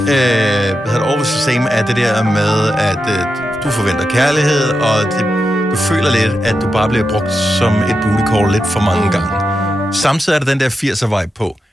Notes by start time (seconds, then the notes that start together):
Already playing: G2 D4 G4
0.16 C3 G4 D#5
0.62 D5
0.86 D#3 C4 A4 C5
1.31 D5
1.54 G3 G4 D#5
2.02 F5
2.25 D#3 C4 D#4 C5 G5
2.48 A5
2.72 G5
2.94 C3 F4 F5
3.43 D#5
3.64 C4 D#4 G4 A4 D5
3.88 C5
4.12 A#4
4.35 D3 F#4 C5
4.82 D5
5.05 F#3 D4 F#4 C5
5.29 A#4
5.54 A4
5.76 G2 G4 D5
6.25 C5
6.46 D2 D4 G4 A#4
6.94 C5
7.18 F#2 F#4 D5
7.64 D#5
7.88 D2 D4 A4 F#5
8.12 G5
8.36 F#5
8.59 F2 D4 F5
8.84 G5
9.30 G2 D4 B4 F5
9.79 D5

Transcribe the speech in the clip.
hvad hedder det, Always the Same, er det der med, at øh, du forventer kærlighed, og det, du føler lidt, at du bare bliver brugt som et booty call lidt for mange mm. gange. Mm. Samtidig er der den der 80'er vibe på.